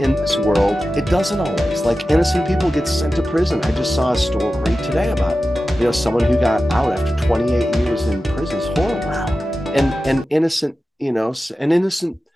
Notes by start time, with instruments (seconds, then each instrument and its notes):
Already playing: string machine D4 E4 A4
0.04 analog synth bass G1, string machine G3 B4, synth arpeggio sound D4, tine electric piano E4 G4 B4 D5, soft synth lead D5, kick, closed hi-hat
0.17 analog synth bass G1, closed hi-hat
0.30 tine electric piano E4 G4 B4 D5, synth arpeggio sound E4, closed hi-hat
0.43 analog synth bass G1, closed hi-hat
0.55 analog synth bass G1, synth arpeggio sound F#4, soft synth lead F#5, kick, snare, closed hi-hat
0.68 tine electric piano E4 G4 B4 D5, closed hi-hat
0.81 analog synth bass G1, synth arpeggio sound F#4, soft synth lead E5, closed hi-hat
0.94 analog synth bass G1, closed hi-hat
1.07 analog synth bass G1, tine electric piano E4 G4 B4 D5, synth arpeggio sound E4, soft synth lead E5, kick, closed hi-hat
1.20 synth arpeggio sound D4, closed hi-hat
1.32 analog synth bass G1, closed hi-hat
1.45 synth arpeggio sound D4, tine electric piano E4 G4 B4 D5, closed hi-hat
1.58 analog synth bass G1, soft synth lead D5, kick, snare, clap, closed hi-hat
1.71 synth arpeggio sound E4, tine electric piano E4 G4 B4 D5, closed hi-hat
1.84 analog synth bass G1, open hi-hat
1.97 synth arpeggio sound F#4, closed hi-hat
2.09 analog synth bass D2, string machine D3 D4 F#4 A4, synth arpeggio sound D4, tine electric piano E4 F#4 A4 D5, soft synth lead F#5, kick, closed hi-hat
2.22 analog synth bass D2, closed hi-hat
2.35 tine electric piano E4 F#4 A4 D5, synth arpeggio sound E4, closed hi-hat
2.48 analog synth bass D2, closed hi-hat
2.60 analog synth bass D2, synth arpeggio sound F#4, soft synth lead E5, kick, snare, closed hi-hat
2.73 tine electric piano E4 F#4 A4 D5, closed hi-hat
2.86 analog synth bass D2, synth arpeggio sound F#4, closed hi-hat
2.99 analog synth bass D2, closed hi-hat
3.12 analog synth bass D2, synth arpeggio sound E4, tine electric piano E4 F#4 A4 D5, soft synth lead D5, kick, closed hi-hat
3.25 synth arpeggio sound D4, closed hi-hat
3.38 analog synth bass D2, closed hi-hat
3.50 synth arpeggio sound D4, tine electric piano E4 F#4 A4 E5, closed hi-hat
3.63 analog synth bass D2, kick, snare, clap, closed hi-hat
3.76 tine electric piano E4 F#4 A4 D5, synth arpeggio sound E4, closed hi-hat
3.89 analog synth bass D2, open hi-hat
4.02 synth arpeggio sound F#4, closed hi-hat
4.15 analog synth bass B1, string machine C#3 B3, synth arpeggio sound D4, tine electric piano D4 F#4 B4 C#5, soft synth lead C#5, kick, closed hi-hat
4.27 analog synth bass B1, closed hi-hat
4.40 tine electric piano D4 F#4 B4 C#5, synth arpeggio sound E4, closed hi-hat
4.53 analog synth bass B1, closed hi-hat
4.66 analog synth bass B1, synth arpeggio sound F#4, soft synth lead E5, kick, snare, closed hi-hat
4.79 tine electric piano D4 F#4 B4 D5, closed hi-hat
4.91 analog synth bass B1, synth arpeggio sound F#4, soft synth lead D5, closed hi-hat
5.04 analog synth bass B1, closed hi-hat
5.17 analog synth bass B1, tine electric piano D4 F#4 B4 C#5, synth arpeggio sound E4, kick, closed hi-hat
5.30 synth arpeggio sound D4, closed hi-hat
5.43 analog synth bass B1, closed hi-hat
5.56 synth arpeggio sound D4, tine electric piano D4 F#4 B4 C#5, closed hi-hat
5.68 analog synth bass B1, kick, snare, clap, closed hi-hat
5.81 tine electric piano D4 F#4 B4 C#5, synth arpeggio sound E4, closed hi-hat
5.94 analog synth bass B1, open hi-hat
6.07 synth arpeggio sound F#4, closed hi-hat
6.20 analog synth bass D2, synth arpeggio sound D4, string machine D4 E4 F#4 A4, tine electric piano E4 F#4 A4 D5, soft synth lead D5, kick, closed hi-hat
6.33 analog synth bass D2, closed hi-hat
6.45 synth arpeggio sound E4, tine electric piano E4 F#4 A4 D5, closed hi-hat
6.58 analog synth bass D2, closed hi-hat
6.71 analog synth bass D2, synth arpeggio sound F#4, soft synth lead F#5, kick, snare, closed hi-hat
6.84 tine electric piano E4 F#4 A4 D5, closed hi-hat
6.97 analog synth bass D2, synth arpeggio sound F#4, soft synth lead E5, closed hi-hat
7.09 analog synth bass D2, closed hi-hat
7.22 analog synth bass D2, synth arpeggio sound E4, tine electric piano E4 F#4 A4 D5, soft synth lead D5, kick, closed hi-hat
7.35 synth arpeggio sound D4, closed hi-hat
7.48 analog synth bass D2, closed hi-hat
7.61 synth arpeggio sound D4, tine electric piano E4 F#4 A4 D5, closed hi-hat
7.74 analog synth bass D2, kick, snare, clap, closed hi-hat
7.86 synth arpeggio sound E4, tine electric piano E4 F#4 A4 D5, closed hi-hat
7.99 analog synth bass D2, open hi-hat
8.12 synth arpeggio sound F#4, closed hi-hat
8.25 analog synth bass G1, string machine G3 E4 B4, synth arpeggio sound D4, tine electric piano E4 G4 B4 D5, soft synth lead D5, kick, closed hi-hat
8.38 analog synth bass G1, closed hi-hat
8.50 synth arpeggio sound E4, tine electric piano E4 G4 B4 D5, closed hi-hat
8.63 analog synth bass G1, closed hi-hat
8.76 analog synth bass G1, synth arpeggio sound F#4, soft synth lead F#5, kick, snare, closed hi-hat
8.89 tine electric piano E4 G4 B4 D5, closed hi-hat
9.02 analog synth bass G1, synth arpeggio sound F#4, closed hi-hat
9.14 analog synth bass G1, closed hi-hat
9.27 analog synth bass G1, synth arpeggio sound E4, tine electric piano E4 G4 B4 D5, soft synth lead E5, kick, closed hi-hat
9.40 synth arpeggio sound D4, closed hi-hat
9.53 analog synth bass G1, closed hi-hat
9.66 synth arpeggio sound D4, tine electric piano E4 G4 B4 D5, closed hi-hat
9.79 analog synth bass G1, soft synth lead G5, kick, snare, clap, closed hi-hat
9.91 synth arpeggio sound E4, tine electric piano E4 G4 B4 C#5, closed hi-hat
10.04 analog synth bass G1, open hi-hat
10.17 synth arpeggio sound F#4, closed hi-hat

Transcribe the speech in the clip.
in this world, it doesn't always. Like innocent people get sent to prison. I just saw a story today about, you know, someone who got out after 28 years in prison. is horrible. Wow. And and innocent, you know, and innocent